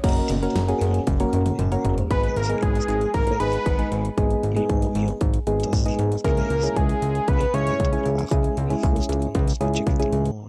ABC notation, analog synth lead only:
X:1
M:4/4
L:1/8
Q:1/4=116
K:G#m
V:1 name="Analog synth lead"
z8 | B A G2 A B2 z | z8 | A2 G2 B c2 z |
z8 |]